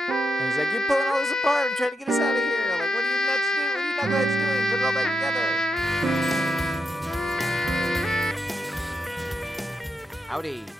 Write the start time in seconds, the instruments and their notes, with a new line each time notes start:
Already playing: hollow-body jazz guitar A3, muted trumpet F4
0.08 hollow-body jazz guitar C4 G4 B4, muted trumpet G4
1.11 muted trumpet B4
2.08 hollow-body jazz guitar A#3 D4 G4, muted trumpet A#4
2.80 muted trumpet G4
3.76 muted trumpet F4
4.02 hollow-body jazz guitar A2 G3
4.07 hollow-body jazz guitar C#4, muted trumpet G4
5.04 muted trumpet D#4 E4
5.74 muted trumpet F4
6.02 hollow-body jazz guitar D3 F3 C4, muted trumpet E4
7.05 muted trumpet F4
7.67 hollow-body jazz guitar F3 C4
8.04 muted trumpet A4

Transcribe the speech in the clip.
And he's like, You're pulling all this apart. I'm trying to get us out of here. Like, what are you nuts do? What are you knuckleheads doing? Put it all back together. Howdy,